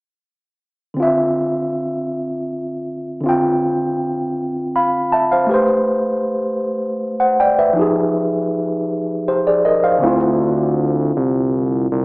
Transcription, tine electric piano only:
0.94 D3 C4
1.00 F4 E5
3.21 D3 C4
3.26 F4 G5
4.76 F5 B5
5.12 E5 A5
5.32 C5 F5
5.47 A3 G4
5.51 B4 C5
7.20 C5 F#5
7.40 D5 G5
7.59 B4 E5
7.73 F3 D#4
7.79 G4 G#4
9.28 G4 C5
9.47 G#4 D5
9.65 A#4 D#5
9.84 C5 F5
9.98 D3 C4
10.04 E4 F4

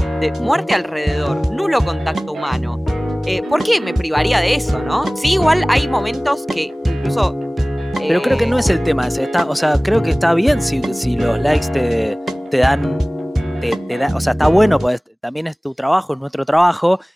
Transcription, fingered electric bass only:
0.00 D#2
1.07 D#2
1.27 D#3
1.80 D#2
2.51 D#2
2.88 G#1
3.96 muted fingered electric bass stroke
4.17 A#1
4.69 B1
5.25 C#2
5.41 G#1
5.77 C#2
6.86 C#2
7.05 C#3
7.59 C#2
8.30 F1
8.67 A#1
9.75 C#2
9.95 A#2
10.48 A#1
11.03 B1
11.20 A#1
11.55 D#2
12.63 D#2
12.83 D#3
13.36 D#2
14.08 D#2
14.44 G#1

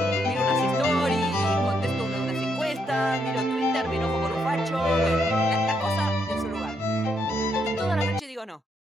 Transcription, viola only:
0.01 F3
0.14 G3
0.25 B3
0.37 C3
0.50 E3
0.61 G3
0.74 C4
0.86 C3
0.99 F3
1.10 A3
1.23 F3
1.36 D3
1.48 G3
1.60 B3
1.72 G3
1.85 E3
1.98 G3
2.11 C4
2.25 E4
2.37 C4
2.51 G3
2.63 E3
2.76 G3
2.90 A4
3.87 G4
4.34 E5
5.81 D5
7.29 A4
7.78 B4

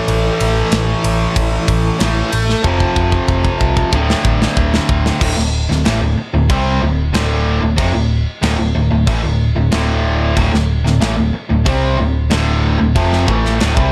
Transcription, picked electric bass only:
0.08 A1
0.41 A1
0.72 A1
1.04 A1
1.36 A1
1.68 A1
2.01 A1
2.33 A1
2.64 F1
2.97 F1
3.29 F1
3.61 C2
3.93 D1
4.25 A1
4.57 D1
4.89 D1
5.21 D1
5.37 D1
5.70 D1
5.86 A1
6.02 D1
6.17 muted picked electric bass stroke
6.34 D1
6.50 C2
6.82 D1
7.13 D1
7.62 D1
7.78 F1
7.95 D1
8.43 D1
8.59 D1
8.75 D1
8.91 D1
9.07 A1
9.24 D1
9.56 D1
9.72 D1
10.37 D1
10.53 D1
10.85 D1
11.01 A1
11.18 D1
11.34 muted picked electric bass stroke
11.51 D1
11.66 C2
12.00 D1
12.32 D1
12.81 D1
12.96 F1
13.28 A1
13.62 D1
13.77 C2

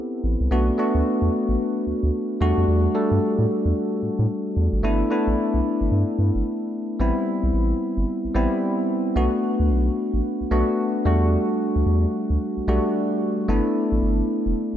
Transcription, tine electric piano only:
Already playing: B3 C4 E4 G4 A4
0.51 A3 B3 D4 F#4
0.78 A3 B3 D4 F#4
2.41 G3 A3 D4 F#4
2.94 G3 A3 D4 A4
4.83 A3 B3 D4 E4
5.10 A3 B3 D4 E4
7.00 G3 B3 C4 E4
8.35 G3 B3 C4 E4
9.16 A3 B3 D4 F#4
10.51 A3 B3 D4 F#4
11.05 G3 A3 D4 F#4
12.68 G3 A3 D4 F#4
13.49 A3 B3 D4 E4

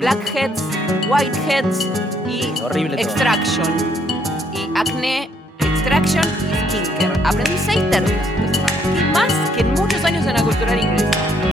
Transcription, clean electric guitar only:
Already playing: D#3 C#4 F#4 G#4
0.69 D#3 G#3 C#4
0.74 F#4
3.14 E2 G#3 C#4 D#4
3.19 F#4
5.60 D#3 G#3 C#4
5.64 F#4
6.51 D#3 C#4 G#4
6.55 F#4
8.04 D#3 C#4 F#4 G#4
8.96 D#3 C#4 F#4 G#4
10.49 D#3 G#3 C#4 F#4
11.41 D#3 G#3 C#4
11.45 F#4

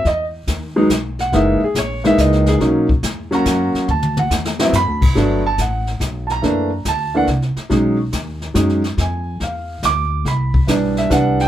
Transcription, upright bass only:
0.05 E2
0.47 D#2
0.90 B1
1.32 F#1
1.61 muted upright bass stroke
1.75 A#1
2.18 C#2
2.60 B1
3.03 E2
3.45 F#2
3.74 muted upright bass stroke
3.88 D2
4.30 E2
4.72 F#2
4.87 D2
5.01 C2
5.16 G1
5.58 A1
6.00 B1
6.43 F#2
6.85 D2
7.27 C2
7.56 muted upright bass stroke
7.70 B1
8.13 D#2
8.55 F#2
8.97 F2
9.40 E2
9.83 D2
10.25 C2
10.67 B1
11.10 C2

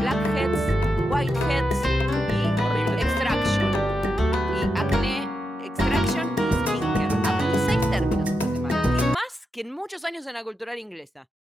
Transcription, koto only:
Already playing: G3 A3
0.11 A3
1.35 A#3
1.41 B3
1.83 C4
2.08 C#4
2.12 D4
2.57 B3
3.01 C4
3.29 D4
3.73 G3
4.18 A3
4.33 B3
4.77 G3
4.93 F#3 A#3 C#4
5.80 F#3 A#3 C#4
5.94 F#3 A#3 C#4
6.37 A#3
6.66 G#3
6.82 F#3
7.25 F#3
7.39 B3
8.71 D#4
9.00 C#4

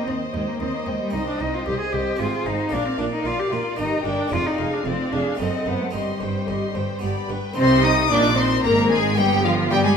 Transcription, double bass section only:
0.08 D#2
0.34 D#2
0.61 D#2
0.87 D#2
1.13 C2
1.40 C2
1.67 C2
1.93 C2
2.20 G#1
2.46 G#1
2.73 A#1
2.99 A#1
3.26 A#1
3.52 A#1
3.79 G1
4.06 G1
4.32 F1
4.59 F1
4.86 F1
5.13 F1
5.40 F#1
5.67 F#1
5.94 G1
6.21 G1
6.48 G1
6.76 G1
7.03 G1
7.30 G1
7.57 C2
8.10 A#1
8.64 G#1
9.18 G1
9.71 G2

